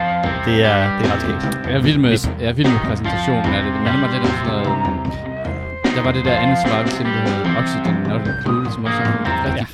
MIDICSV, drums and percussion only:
0, 0, Header, 1, 2, 480
1, 0, Start_track
1, 0, Tempo, 802139
1, 139, Time_signature, 4, 2, 24, 8
1, 5734, End_track
2, 0, Start_track
2, 0, Title_t, "Drums"
2, 139, Note_on_c, 9, 43, 80
2, 141, Note_on_c, 9, 36, 100
2, 199, Note_off_c, 9, 43, 0
2, 201, Note_off_c, 9, 36, 0
2, 620, Note_on_c, 9, 43, 87
2, 621, Note_on_c, 9, 38, 73
2, 680, Note_off_c, 9, 43, 0
2, 681, Note_off_c, 9, 38, 0
2, 742, Note_on_c, 9, 47, 75
2, 802, Note_off_c, 9, 47, 0
2, 858, Note_on_c, 9, 47, 82
2, 918, Note_off_c, 9, 47, 0
2, 981, Note_on_c, 9, 43, 74
2, 1041, Note_off_c, 9, 43, 0
2, 1103, Note_on_c, 9, 36, 85
2, 1163, Note_off_c, 9, 36, 0
2, 1340, Note_on_c, 9, 43, 79
2, 1400, Note_off_c, 9, 43, 0
2, 1583, Note_on_c, 9, 38, 77
2, 1643, Note_off_c, 9, 38, 0
2, 1704, Note_on_c, 9, 43, 88
2, 1764, Note_off_c, 9, 43, 0
2, 1822, Note_on_c, 9, 36, 101
2, 1882, Note_off_c, 9, 36, 0
2, 2059, Note_on_c, 9, 43, 91
2, 2061, Note_on_c, 9, 36, 103
2, 2119, Note_off_c, 9, 43, 0
2, 2121, Note_off_c, 9, 36, 0
2, 2539, Note_on_c, 9, 43, 89
2, 2540, Note_on_c, 9, 38, 78
2, 2599, Note_off_c, 9, 43, 0
2, 2600, Note_off_c, 9, 38, 0
2, 2661, Note_on_c, 9, 47, 73
2, 2721, Note_off_c, 9, 47, 0
2, 2780, Note_on_c, 9, 47, 79
2, 2840, Note_off_c, 9, 47, 0
2, 2901, Note_on_c, 9, 43, 82
2, 2961, Note_off_c, 9, 43, 0
2, 3021, Note_on_c, 9, 36, 87
2, 3081, Note_off_c, 9, 36, 0
2, 3261, Note_on_c, 9, 43, 78
2, 3321, Note_off_c, 9, 43, 0
2, 3497, Note_on_c, 9, 38, 81
2, 3557, Note_off_c, 9, 38, 0
2, 3618, Note_on_c, 9, 43, 83
2, 3678, Note_off_c, 9, 43, 0
2, 3740, Note_on_c, 9, 36, 94
2, 3799, Note_off_c, 9, 36, 0
2, 3983, Note_on_c, 9, 38, 57
2, 4043, Note_off_c, 9, 38, 0
2, 4102, Note_on_c, 9, 38, 58
2, 4162, Note_off_c, 9, 38, 0
2, 4343, Note_on_c, 9, 38, 63
2, 4402, Note_off_c, 9, 38, 0
2, 4456, Note_on_c, 9, 48, 71
2, 4516, Note_off_c, 9, 48, 0
2, 4698, Note_on_c, 9, 48, 86
2, 4757, Note_off_c, 9, 48, 0
2, 4818, Note_on_c, 9, 47, 63
2, 4877, Note_off_c, 9, 47, 0
2, 4939, Note_on_c, 9, 36, 109
2, 4999, Note_off_c, 9, 36, 0
2, 5063, Note_on_c, 9, 47, 75
2, 5123, Note_off_c, 9, 47, 0
2, 5177, Note_on_c, 9, 45, 78
2, 5237, Note_off_c, 9, 45, 0
2, 5417, Note_on_c, 9, 45, 101
2, 5477, Note_off_c, 9, 45, 0
2, 5536, Note_on_c, 9, 43, 88
2, 5596, Note_off_c, 9, 43, 0
2, 5662, Note_on_c, 9, 43, 92
2, 5722, Note_off_c, 9, 43, 0
2, 5734, End_track
0, 0, End_of_file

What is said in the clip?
Så det er, det er ret skægt. Jeg er vild med, jeg er vild med præsentationen af det. Det minder ja. mig lidt om sådan noget, der var det der andet survival sim, der hed Oxygen Not Included, som også har sådan nogle rigtig ja.